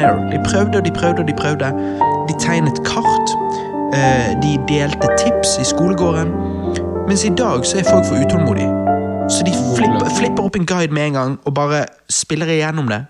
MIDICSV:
0, 0, Header, 1, 2, 480
1, 0, Start_track
1, 0, Tempo, 1000000
1, 29, Time_signature, 4, 2, 24, 8
1, 1469, Tempo, 983607
1, 2909, Tempo, 940439
1, 3869, Tempo, 966184
1, 5156, End_track
2, 0, Start_track
2, 0, Title_t, "Grand piano"
2, 0, Program_c, 0, 0
2, 0, Control_c, 0, 64, 127
2, 16, Note_on_c, 0, 77, 67
2, 25, Note_on_c, 0, 43, 42
2, 37, Control_c, 0, 64, 0
2, 122, Control_c, 0, 64, 127
2, 189, Note_on_c, 0, 58, 34
2, 347, Note_on_c, 0, 67, 31
2, 442, Note_off_c, 0, 58, 0
2, 496, Note_on_c, 0, 79, 56
2, 499, Note_off_c, 0, 77, 0
2, 504, Note_on_c, 0, 69, 36
2, 598, Note_off_c, 0, 67, 0
2, 656, Note_on_c, 0, 67, 36
2, 756, Note_off_c, 0, 69, 0
2, 817, Note_on_c, 0, 62, 35
2, 912, Note_off_c, 0, 67, 0
2, 958, Note_off_c, 0, 43, 0
2, 965, Note_on_c, 0, 82, 70
2, 975, Note_off_c, 0, 79, 0
2, 975, Note_on_c, 0, 50, 35
2, 1076, Note_off_c, 0, 62, 0
2, 1142, Note_on_c, 0, 58, 35
2, 1240, Note_off_c, 0, 50, 0
2, 1307, Note_on_c, 0, 67, 34
2, 1405, Note_off_c, 0, 58, 0
2, 1462, Note_off_c, 0, 82, 0
2, 1463, Note_on_c, 0, 81, 72
2, 1470, Note_on_c, 0, 69, 38
2, 1565, Note_off_c, 0, 67, 0
2, 1636, Note_on_c, 0, 67, 37
2, 1725, Note_off_c, 0, 69, 0
2, 1796, Note_on_c, 0, 62, 35
2, 1887, Note_off_c, 0, 67, 0
2, 1942, Note_on_c, 0, 79, 67
2, 1944, Note_off_c, 0, 81, 0
2, 1951, Note_on_c, 0, 39, 44
2, 1952, Note_off_c, 0, 62, 0
2, 1955, Control_c, 0, 64, 0
2, 2023, Control_c, 0, 64, 127
2, 2110, Note_on_c, 0, 55, 35
2, 2271, Note_on_c, 0, 67, 35
2, 2367, Note_off_c, 0, 55, 0
2, 2418, Note_on_c, 0, 74, 61
2, 2419, Note_off_c, 0, 79, 0
2, 2426, Note_on_c, 0, 79, 31
2, 2429, Note_on_c, 0, 70, 37
2, 2441, Note_on_c, 0, 86, 29
2, 2457, Note_on_c, 0, 91, 31
2, 2469, Note_on_c, 0, 94, 30
2, 2527, Note_off_c, 0, 67, 0
2, 2584, Note_on_c, 0, 67, 36
2, 2686, Note_off_c, 0, 70, 0
2, 2742, Note_on_c, 0, 62, 38
2, 2842, Note_off_c, 0, 67, 0
2, 2887, Note_off_c, 0, 79, 0
2, 2891, Note_off_c, 0, 39, 0
2, 2895, Note_off_c, 0, 86, 0
2, 2903, Note_off_c, 0, 91, 0
2, 2904, Note_off_c, 0, 62, 0
2, 2905, Note_on_c, 0, 41, 46
2, 2908, Note_off_c, 0, 94, 0
2, 2915, Control_c, 0, 64, 0
2, 3005, Control_c, 0, 64, 127
2, 3069, Note_on_c, 0, 55, 38
2, 3234, Note_on_c, 0, 65, 37
2, 3325, Note_off_c, 0, 55, 0
2, 3389, Note_on_c, 0, 69, 42
2, 3486, Note_off_c, 0, 65, 0
2, 3551, Note_on_c, 0, 65, 39
2, 3620, Note_off_c, 0, 74, 0
2, 3642, Note_off_c, 0, 69, 0
2, 3710, Note_on_c, 0, 60, 37
2, 3805, Note_off_c, 0, 65, 0
2, 3846, Note_off_c, 0, 41, 0
2, 3854, Note_on_c, 0, 76, 75
2, 3861, Note_on_c, 0, 43, 45
2, 3870, Note_off_c, 0, 60, 0
2, 3876, Control_c, 0, 64, 0
2, 3964, Control_c, 0, 64, 127
2, 4028, Note_on_c, 0, 55, 38
2, 4196, Note_on_c, 0, 62, 37
2, 4294, Note_off_c, 0, 55, 0
2, 4353, Note_off_c, 0, 76, 0
2, 4354, Note_on_c, 0, 77, 57
2, 4363, Note_on_c, 0, 69, 41
2, 4458, Note_off_c, 0, 62, 0
2, 4522, Note_on_c, 0, 62, 38
2, 4617, Note_off_c, 0, 69, 0
2, 4679, Note_on_c, 0, 59, 38
2, 4771, Note_off_c, 0, 62, 0
2, 4809, Note_off_c, 0, 43, 0
2, 4826, Note_on_c, 0, 81, 69
2, 4829, Note_off_c, 0, 77, 0
2, 4836, Note_on_c, 0, 50, 39
2, 4926, Note_off_c, 0, 59, 0
2, 4991, Note_on_c, 0, 55, 39
2, 5087, Note_off_c, 0, 50, 0
2, 5156, Note_off_c, 0, 55, 0
2, 5156, Note_off_c, 0, 81, 0
2, 5156, End_track
0, 0, End_of_file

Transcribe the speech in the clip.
error. De prøvde og de prøvde og de prøvde. De tegnet kart. eh, De delte tips i skolegården. Mens i dag så er folk for utålmodige. Så de flipper, flipper opp en guide med en gang og bare spiller igjennom det